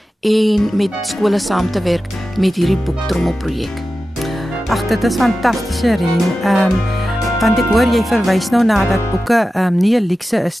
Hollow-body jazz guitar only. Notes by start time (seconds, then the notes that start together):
0.57 G#2 F#3 C#4 D#4
1.08 G#2 F#3 C#4 D#4
1.60 G2 F3 B3 D4
2.12 G2 F3 B3 D4
2.63 C3 A#3 D#4 G4
3.14 C3 A#3 D#4 G4
3.65 D#3 C#4 E4 G4
4.16 D#3 C#4 E4 G4
4.67 G#2 F#3 C4 F4
5.17 G#2 F#3 C4 F4
5.69 G#2 F#3 C4 F4
6.20 G#2 F#3 C4 F4
6.71 G#2 F#3 C4 F4
7.22 G#2 F#3 C4 F4
7.73 G#2 F#3 C4 F4
8.25 G#2 F#3 C4 F4
8.76 G#2 F#3 C4 F4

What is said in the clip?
en met skole saam te werk met hierdie boektrommel projek. Ag dit is fantasties Reen. Ehm um, want ek hoor jy verwys nou na dat boeke ehm um, nie 'n luukse is